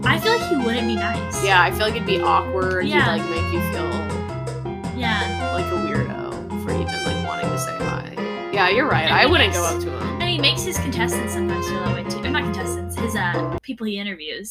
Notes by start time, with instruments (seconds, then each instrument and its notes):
Already playing: upright bass C#2, upright piano G#3 G#4 G#5
0.03 cowbell, high conga, low conga, low agogo, maracas
0.22 upright piano F4 F5 F6, trumpet E5, high conga, low agogo
0.40 upright bass F2, trumpet F5, cowbell, high conga, low timbale, maracas
0.58 upright piano G#3 G#4 G#5, trumpet G5, low agogo, maracas
0.77 upright piano F3 F4 F5, trumpet G#5, cowbell, high conga, low agogo, maracas
0.96 upright piano G#3 G#4 G#5, trumpet F5, high conga
1.14 trumpet C5, cowbell, high conga, low timbale, low agogo, maracas
1.32 upright bass C2, upright piano E4 E5 E6, trumpet G#4, cowbell, high conga, low agogo, maracas
1.51 trumpet G4, cowbell, high conga, maracas
1.70 upright bass E2, upright piano G3 G4 G5, trumpet G#4, high conga, low agogo
1.87 upright bass F2, trumpet A#4, cowbell, high conga, low timbale, low agogo, maracas
2.06 upright piano F3 F4 F5, trumpet C5, cowbell, high conga, maracas
2.25 cowbell, high conga, low agogo, maracas
2.44 upright piano C4 C5 C6, high conga
2.62 upright piano F3 F4 F5, cowbell, high conga, low timbale, low agogo, maracas
2.80 upright bass C#2, upright piano G#3 G#4 G#5, maracas
2.99 cowbell, high conga, low conga, low agogo, maracas
3.17 upright piano F4 F5 F6, trumpet C#5, high conga, low agogo, maracas
3.36 upright bass F2, cowbell, high conga, low timbale, maracas
3.54 upright piano G#3 G#4 G#5, trumpet C5, high conga, low agogo, maracas
3.72 upright piano F3 F4 F5, trumpet A#4, cowbell, low agogo, maracas
3.91 upright piano G#3 G#4 G#5, high conga, maracas
4.09 trumpet G#4, cowbell, high conga, low timbale, low agogo, maracas
4.28 upright bass C2, upright piano E4 E5 E6, cowbell, high conga, low agogo, maracas
4.46 cowbell, high conga, maracas
4.65 upright bass E2, upright piano G3 G4 G5, high conga, low agogo
4.84 upright bass F2, cowbell, high conga, low timbale, low agogo, maracas
5.02 upright piano F3 F4 F5, trumpet G5, cowbell, high conga, maracas
5.21 cowbell, low agogo, maracas
5.38 upright piano C4 C5 C6, trumpet F5, high conga, maracas
5.57 upright piano F3 F4 F5, trumpet E5, cowbell, high conga, low timbale, low agogo, maracas
5.76 upright bass C#2, upright piano G#3 G#4 G#5, high conga, maracas
5.95 trumpet C#5, cowbell, high conga, low conga, low agogo, maracas
6.13 upright piano F4 F5 F6, high conga, low agogo
6.31 upright bass F2, cowbell, high conga, low timbale, maracas
6.50 upright piano G#3 G#4 G#5, low agogo, maracas
6.68 upright bass F2, upright piano G4 G#4 C5, cowbell, high conga, high timbale, maracas
6.88 trumpet G5
7.06 upright bass F2, upright piano G4 G#4 C5, cowbell, high conga, high timbale, maracas
7.25 trumpet F5
7.42 upright bass C2, upright piano G4 A#4 C5, trumpet E5, cowbell, high conga, high timbale, maracas
7.79 upright bass C2, upright piano G4 A#4 C5, trumpet C5, cowbell, high conga, high timbale, maracas
8.17 baritone saxophone G3, upright piano G#3 G#4 C5, horn section F4 G#4, cowbell, high conga, low agogo
8.35 upright piano F3 F4 F5, high conga
8.53 horn section G#4 C5, cowbell, high conga, low timbale, low agogo
8.72 upright bass C#2, baritone saxophone F3, upright piano G#3 G#4 C#5, high conga
8.90 horn section F4 A#4, cowbell, high conga, low conga, low agogo
9.09 upright piano G#3 G#4 C#5, baritone saxophone G#3, horn section F4 G#4, high conga, low conga, low agogo
9.27 upright bass F2, upright piano F3 F4 F5, horn section C#4 F4, cowbell, high conga, low timbale
9.45 baritone saxophone F3, horn section C#4 F4, low agogo
9.64 upright piano F3 F4 F5, horn section C4 F4, cowbell, high conga, low agogo
9.83 horn section E4 G4, high conga
10.01 baritone saxophone C3, upright piano G#3 G4 C5, cowbell, high conga, low timbale, low agogo
10.20 upright bass C2, cowbell, high conga, low agogo
10.38 baritone saxophone A#2, upright piano E3 E4 E5, cowbell, high conga
10.57 upright bass E2, upright piano G3 G4 A#4, high conga, low agogo
10.75 upright bass F2, baritone saxophone G3, cowbell, high conga, low timbale, low agogo
10.93 upright piano F3 F4 F5, cowbell, high conga
11.11 baritone saxophone G3, upright piano G#3 G#4 C5, horn section F4 G#4, cowbell, low agogo
11.31 upright piano F3 F4 F5, high conga
11.49 horn section G#4 C5, cowbell, high conga, low timbale, low agogo
11.66 upright bass C#2, baritone saxophone F3, upright piano G#3 G#4 C#5, high conga
11.86 horn section F4 A#4, cowbell, high conga, low conga, low agogo
12.05 baritone saxophone G#3, upright piano G#3 G#4 C#5, horn section F4 G#4, high conga, low agogo
12.23 upright bass F2, upright piano F3 F4 F5, horn section F4 A#4, cowbell, high conga, low timbale
12.41 baritone saxophone F3, horn section F4 G#4, high conga, low agogo
12.59 upright piano F3 F4 F5, cowbell, high conga, low agogo
12.79 high conga
12.97 baritone saxophone C3, upright piano G#3 G#4 C5, cowbell, high conga, low timbale, low agogo
13.15 upright bass C2, cowbell, high conga, low agogo
13.34 baritone saxophone A#2, upright piano E3 E4 E5, cowbell, high conga, high timbale
13.52 upright bass E2, upright piano G3 G4 A#4, high conga, high timbale, low agogo